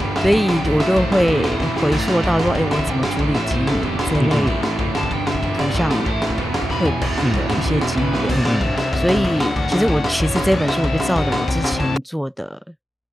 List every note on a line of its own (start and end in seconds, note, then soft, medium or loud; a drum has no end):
0.00 0.31 G1 medium
0.00 0.15 G2 medium
0.00 0.15 D3 loud
0.00 0.16 G3 loud
0.00 kick medium
0.16 0.32 G2 loud
0.16 0.32 D3 loud
0.16 0.31 G3 loud
0.16 0.32 E5 loud
0.16 snare loud
0.24 kick medium
0.32 0.48 G1 medium
0.32 0.47 G2 medium
0.32 0.48 D3 medium
0.32 0.48 G3 medium
0.32 0.64 G5 medium
0.32 kick loud
0.32 ride medium
0.48 0.64 B1 medium
0.48 0.63 G2 medium
0.48 0.64 D3 medium
0.48 0.64 G3 loud
0.48 snare loud
0.65 0.80 A1 loud
0.65 0.80 A2 loud
0.65 0.79 E3 loud
0.65 0.79 A3 loud
0.65 kick loud
0.65 ride medium
0.80 0.96 A1 medium
0.80 0.95 A2 medium
0.80 0.96 E3 loud
0.80 0.96 A3 loud
0.80 0.96 E5 medium
0.80 snare loud
0.96 1.12 A1 medium
0.96 1.12 A2 medium
0.96 1.11 E3 loud
0.96 1.11 A3 loud
0.96 1.12 C5 medium
0.96 kick loud
0.96 ride medium
1.12 1.28 A1 medium
1.12 1.28 A2 medium
1.12 1.27 E3 medium
1.12 1.27 A3 medium
1.12 1.29 A4 medium
1.12 snare loud
1.20 kick medium
1.28 1.59 E1 medium
1.28 1.45 E2 medium
1.28 1.44 B2 loud
1.28 1.43 E3 loud
1.28 1.46 G4 medium
1.28 kick medium
1.28 ride medium
1.44 1.60 E2 medium
1.44 1.60 B2 loud
1.44 1.61 E3 loud
1.44 2.07 E4 loud
1.44 snare loud
1.52 kick medium
1.60 1.75 E1 loud
1.60 1.76 E2 medium
1.60 1.75 B2 medium
1.60 1.74 E3 loud
1.60 kick loud
1.60 snare medium
1.75 1.91 E1 medium
1.75 1.91 E2 medium
1.75 1.91 B2 medium
1.75 1.91 E3 medium
1.75 snare medium
1.92 2.07 A1 loud
1.92 2.08 A2 loud
1.92 2.07 E3 loud
1.92 2.07 A3 loud
1.92 kick medium
1.92 crash loud
1.92 splash medium
2.08 2.23 A1 medium
2.08 2.23 A2 medium
2.08 2.24 E3 medium
2.08 2.23 A3 loud
2.08 snare loud
2.24 2.38 A1 medium
2.24 2.39 A2 loud
2.24 2.39 E3 loud
2.24 2.39 A3 loud
2.24 kick loud
2.24 ride medium
2.39 2.54 G1 medium
2.39 2.56 G2 medium
2.39 2.55 D3 loud
2.39 2.54 G3 loud
2.39 snare medium
2.47 kick medium
2.55 2.86 G1 medium
2.55 2.70 G2 medium
2.55 2.71 D3 medium
2.55 2.71 G3 loud
2.55 kick loud
2.55 ride medium
2.71 2.88 G2 loud
2.71 2.87 D3 loud
2.71 2.87 G3 loud
2.71 2.90 E5 medium
2.71 snare loud
2.79 kick medium
2.87 3.03 G1 medium
2.87 3.03 G2 medium
2.87 3.03 D3 medium
2.87 3.04 G3 medium
2.87 3.20 G5 loud
2.87 kick loud
2.87 ride medium
3.03 3.19 G1 medium
3.03 3.19 G2 medium
3.03 3.19 D3 medium
3.03 3.19 G3 loud
3.03 snare loud
3.19 3.35 A1 loud
3.19 3.35 A2 loud
3.19 3.35 E3 loud
3.19 3.34 A3 loud
3.19 kick loud
3.19 ride medium
3.35 3.50 A1 medium
3.35 3.50 A2 medium
3.35 3.50 E3 medium
3.35 3.50 A3 loud
3.35 3.51 E5 medium
3.35 snare loud
3.51 3.66 A1 medium
3.51 3.67 A2 loud
3.51 3.66 E3 loud
3.51 3.66 A3 loud
3.51 3.68 C5 medium
3.51 kick loud
3.51 ride medium
3.67 3.82 A1 medium
3.67 3.83 A2 medium
3.67 3.83 E3 medium
3.67 3.82 A3 loud
3.67 3.85 A4 medium
3.67 snare loud
3.75 kick medium
3.83 4.14 E1 medium
3.83 3.99 E2 medium
3.83 3.99 B2 loud
3.83 3.99 E3 loud
3.83 4.00 G4 medium
3.83 kick medium
3.83 ride medium
3.99 4.14 E2 loud
3.99 4.15 B2 loud
3.99 4.15 E3 loud
3.99 4.62 E4 loud
3.99 snare loud
4.07 kick medium
4.15 4.30 E1 loud
4.15 4.30 E2 medium
4.15 4.30 B2 medium
4.15 4.29 E3 loud
4.15 kick loud
4.15 ride medium
4.30 4.47 E1 medium
4.30 4.46 E2 medium
4.30 4.46 B2 medium
4.30 4.46 E3 loud
4.30 snare loud
4.46 4.62 A1 medium
4.46 4.62 A2 loud
4.46 4.62 E3 medium
4.46 4.61 A3 loud
4.46 kick loud
4.46 ride medium
4.62 4.78 A1 medium
4.62 4.77 A2 medium
4.62 4.78 E3 medium
4.62 4.78 A3 loud
4.62 snare loud
4.79 4.94 F#1 medium
4.79 4.94 A2 medium
4.79 4.94 E3 loud
4.79 4.94 A3 loud
4.79 kick loud
4.79 ride medium
4.94 5.10 G1 loud
4.94 5.10 G2 loud
4.94 5.09 D3 medium
4.94 5.09 G3 loud
4.94 5.11 A5 medium
4.94 snare loud
5.03 kick loud
5.10 5.42 G1 medium
5.10 5.25 G2 medium
5.10 5.25 D3 medium
5.10 5.26 G3 medium
5.10 5.30 G5 medium
5.10 kick loud
5.10 ride medium
5.26 5.41 G2 loud
5.26 5.41 D3 loud
5.26 5.40 G3 loud
5.26 5.59 E5 loud
5.26 snare loud
5.35 kick medium
5.41 5.58 G1 loud
5.41 5.55 G2 medium
5.41 5.57 D3 medium
5.41 5.57 G3 loud
5.41 kick loud
5.41 ride medium
5.57 5.74 G1 medium
5.57 5.73 G2 loud
5.57 5.73 D3 medium
5.57 5.73 G3 loud
5.57 5.75 D5 medium
5.57 snare loud
5.73 5.90 A1 loud
5.73 5.89 A2 medium
5.73 5.88 E3 loud
5.73 5.88 A3 loud
5.73 5.93 A4 loud
5.73 kick loud
5.73 ride medium
5.89 6.06 A1 medium
5.89 6.05 A2 medium
5.89 6.05 E3 loud
5.89 6.06 A3 loud
5.89 snare loud
5.93 6.08 G4 loud
6.06 6.21 A1 medium
6.06 6.22 A2 loud
6.06 6.21 E3 loud
6.06 6.21 A3 loud
6.06 6.23 E4 loud
6.06 kick loud
6.06 ride medium
6.22 6.37 A1 medium
6.22 6.38 A2 medium
6.22 6.37 E3 medium
6.22 6.37 A3 medium
6.22 snare loud
6.30 kick medium
6.38 6.69 E1 medium
6.38 6.54 E2 loud
6.38 6.53 B2 loud
6.38 6.52 E3 loud
6.38 kick loud
6.38 ride medium
6.53 6.67 E2 medium
6.53 6.68 B2 loud
6.53 6.69 E3 loud
6.53 snare loud
6.62 kick loud
6.68 6.86 E1 loud
6.68 6.85 E2 medium
6.68 6.84 B2 loud
6.68 6.84 E3 loud
6.68 6.86 B5 loud
6.68 kick medium
6.68 snare medium
6.85 7.01 E1 loud
6.85 6.99 E2 medium
6.85 7.01 B2 loud
6.85 7.00 E3 loud
6.85 7.02 G#5 loud
6.85 floor tom medium
7.01 7.15 E1 loud
7.01 7.17 E2 loud
7.01 7.16 B2 medium
7.01 7.15 E3 loud
7.01 kick loud
7.01 crash loud
7.17 7.31 E1 medium
7.17 7.31 E2 medium
7.17 7.32 B2 medium
7.17 7.33 E3 loud
7.17 snare loud
7.33 7.47 E1 medium
7.33 7.49 E2 medium
7.33 7.48 B2 loud
7.33 7.47 E3 loud
7.33 kick loud
7.33 ride medium
7.48 7.62 E1 medium
7.48 7.64 E2 medium
7.48 7.65 B2 loud
7.48 7.65 E3 loud
7.48 snare loud
7.65 7.79 E1 loud
7.65 7.81 E2 loud
7.65 7.81 B2 loud
7.65 7.80 E3 loud
7.65 kick loud
7.65 ride medium
7.81 7.95 E1 medium
7.81 7.95 E2 medium
7.81 7.96 B2 medium
7.81 7.96 E3 loud
7.81 snare loud
7.96 8.24 B1 medium
7.96 8.13 E2 loud
7.96 8.12 B2 medium
7.96 8.12 E3 loud
7.96 8.31 B4 medium
7.96 kick loud
7.96 ride medium
8.13 8.29 E2 medium
8.13 8.28 B2 medium
8.13 8.28 E3 loud
8.13 snare medium
8.29 8.43 C2 loud
8.29 8.45 C3 medium
8.29 8.44 G3 loud
8.29 8.43 C4 loud
8.29 8.36 C5 medium
8.29 kick loud
8.29 crash loud
8.29 crash medium
8.44 8.59 C2 medium
8.44 8.59 C3 medium
8.44 8.60 G3 loud
8.44 8.60 C4 loud
8.44 8.61 D5 medium
8.44 snare loud
8.61 8.75 G2 loud
8.61 8.76 C3 medium
8.61 8.76 G3 medium
8.61 8.75 C4 medium
8.61 8.76 E5 medium
8.61 kick loud
8.61 crash medium
8.76 8.90 C2 loud
8.76 8.91 C3 medium
8.76 8.92 G3 medium
8.76 8.93 C4 loud
8.76 8.92 E5 medium
8.76 snare loud
8.93 9.07 C2 loud
8.93 9.08 C3 medium
8.93 9.08 G3 medium
8.93 9.07 C4 loud
8.93 9.40 E5 medium
8.93 kick loud
8.93 crash medium
9.08 9.23 C2 medium
9.08 9.22 C3 loud
9.08 9.23 G3 loud
9.08 9.23 C4 loud
9.08 snare loud
9.16 kick medium
9.24 9.39 A2 loud
9.24 9.38 C3 loud
9.24 9.39 G3 loud
9.24 9.40 C4 loud
9.24 kick loud
9.24 crash medium
9.39 9.55 D2 loud
9.39 9.56 D3 loud
9.39 9.55 A3 loud
9.39 9.55 D4 loud
9.39 9.55 F#5 medium
9.39 snare loud
9.56 9.70 D2 loud
9.56 9.70 D3 medium
9.56 9.70 A3 loud
9.56 9.71 D4 loud
9.56 9.88 F#5 loud
9.56 kick loud
9.56 crash medium
9.71 9.86 D2 loud
9.71 9.87 D3 medium
9.71 9.87 A3 medium
9.71 9.86 D4 loud
9.71 snare loud
9.88 10.02 A2 loud
9.88 10.03 D3 medium
9.88 10.03 A3 loud
9.88 10.03 D4 loud
9.88 10.05 F#5 loud
9.88 kick loud
9.88 crash medium
10.03 10.18 E1 loud
10.03 10.19 E2 loud
10.03 10.19 B2 loud
10.03 10.18 E3 loud
10.03 10.20 E5 medium
10.03 snare loud
10.19 10.34 E1 medium
10.19 10.33 E2 medium
10.19 10.34 B2 loud
10.19 10.35 E3 loud
10.19 10.53 C#5 medium
10.19 kick loud
10.19 crash medium
10.35 10.50 E1 medium
10.35 10.51 E2 loud
10.35 10.51 B2 loud
10.35 10.50 E3 loud
10.35 snare loud
10.44 kick medium
10.51 10.66 D2 loud
10.51 10.66 E2 medium
10.51 10.67 B2 medium
10.51 10.67 E3 medium
10.51 10.85 E5 loud
10.51 kick loud
10.51 crash medium
10.67 10.82 C#2 medium
10.67 10.83 E2 loud
10.67 10.83 B2 loud
10.67 10.83 E3 loud
10.67 snare loud
10.83 10.98 C2 loud
10.83 10.99 C3 loud
10.83 10.99 G3 loud
10.83 10.99 C4 loud
10.83 11.17 E5 loud
10.83 kick loud
10.83 crash medium
10.99 11.13 C2 medium
10.99 11.14 C3 medium
10.99 11.15 G3 medium
10.99 11.15 C4 medium
10.99 snare loud
11.15 11.30 G2 loud
11.15 11.31 C3 medium
11.15 11.31 G3 loud
11.15 11.30 C4 medium
11.15 11.48 F#5 loud
11.15 kick medium
11.15 crash medium
11.31 11.45 C2 loud
11.31 11.46 C3 medium
11.31 11.47 G3 loud
11.31 11.47 C4 loud
11.31 snare loud
11.47 11.61 C2 medium
11.47 11.63 C3 loud
11.47 11.62 G3 loud
11.47 11.62 C4 loud
11.47 11.79 G5 medium
11.47 kick loud
11.47 crash medium
11.62 11.77 C2 medium
11.62 11.78 C3 loud
11.62 11.78 G3 loud
11.62 11.78 C4 loud
11.62 snare loud
11.72 kick medium
11.79 11.94 A2 loud
11.79 11.94 C3 loud
11.79 11.94 G3 loud
11.79 11.95 C4 medium
11.79 11.96 A5 loud
11.79 kick loud
11.79 crash medium